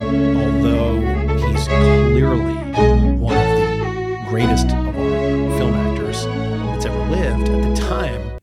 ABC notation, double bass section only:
X:1
M:3/4
L:1/8
Q:1/4=110
K:A
V:1 name="Double bass section" clef=bass
C,,6 | [K:C#m] C,,2 z2 B,,,2 | A,,,2 z2 B,,,2 | C,,4 A,,,2 |
B,,,4- B,,, z |]